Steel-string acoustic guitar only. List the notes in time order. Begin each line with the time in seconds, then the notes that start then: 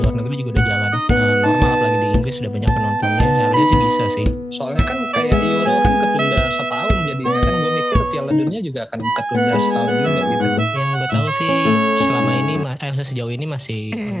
Already playing: B3
0.04 B2
0.58 B2
0.93 D#4
1.09 B2 B3
1.45 D#4
1.62 B2 B3
2.15 B2
2.68 B2
3.03 D#4
3.21 B2 B3
3.57 D#4
3.72 B2 B3
4.26 E2
4.80 E2
5.16 B3
5.31 E2 G#3
5.67 B3
5.84 E2 G#3
6.36 E2
6.89 E2
7.25 B3
7.43 B2
7.96 B2
8.30 D#4
8.47 E2
9.00 E2
9.34 B3
9.53 E2 G#3
9.89 B3
10.05 F#2
10.40 G#2
10.57 A2
11.12 A2
11.48 C#4
11.65 A2 A3
12.00 C#4
12.19 G#2
12.55 F#2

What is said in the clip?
luar negeri juga udah jalan eh, normal apalagi di Inggris sudah banyak penontonnya. Harusnya sih bisa sih. soalnya kan kayak Euro kan ketunda setahun jadinya kan gue mikir Piala Dunia juga akan ketunda setahun juga gitu Yang gue tahu sih selama ini eh sejauh ini masih on,